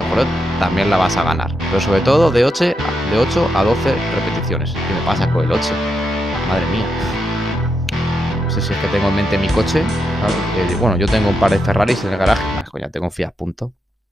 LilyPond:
<<
  \new Staff \with { instrumentName = "Tonewheel organ" } { \time 4/4 \key e \minor \tempo 4 = 76 <b e' g' b'>4. r4 <b e' g' b'>4~ <b e' g' b'>16 r16 | <b e' g' b'>4. r4 <b e' g' b'>8 <a d' a' d''>4 | <b e' g' b'>4. r4 <b e' g' b'>8 <a d' a' d''>4 | <b e' g' b'>4. r4 <b e' g' a'>4~ <b e' g' a'>16 r16 | }
  \new Staff \with { instrumentName = "Distorted electric guitar" } { \clef bass \time 4/4 \key e \minor <e, b, e>4 <a, e a>8 <e, b,>8 <e, b, e>8 <e, b,>8 r8 <d a d'>8 | <e, b, e>4 <a, e a>8 <e, b,>8 <e, b, e>8 <e, b,>8 <d a d'>4 | <e, b, e>4 <a, e a>8 <e, b,>8 <e, b, e>8 <e, b,>8 <d a d'>4 | <e, b, e>4 <a, e a>8 <e, b,>8 <e, b, e>8 <e, b,>8 r8 <d a d'>8 | }
  \new Staff \with { instrumentName = "Picked electric bass" } { \clef bass \time 4/4 \key e \minor e,,4 a,,8 e,,8 e,,8 e,,8 r8 d,8 | e,,4 a,,8 e,,8 e,,8 e,,8 d,4 | e,,4 a,,8 e,,8 e,,8 e,,8 d,4 | e,,4 a,,8 e,,8 e,,8 e,,8 r8 d,8 | }
  \new DrumStaff \with { instrumentName = "Drums" } \drummode { \time 4/4 r4 r4 r4 r4 | r4 r4 r4 r4 | r4 r4 r4 r4 | <hh bd>8 hh8 <hh sn>8 hh8 <hh bd>8 hh8 <hh sn>8 <hh bd>8 | }
>>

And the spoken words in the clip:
acuerdo? También la vas a ganar, pero sobre todo de 8, de 8 a 12 repeticiones. ¿Qué me pasa con el 8? Madre mía. No sé si es que tengo en mente mi coche, ¿sabes? Que bueno, yo tengo un par de Ferraris en el garaje. Nada, coña, tengo un Fiat, punto.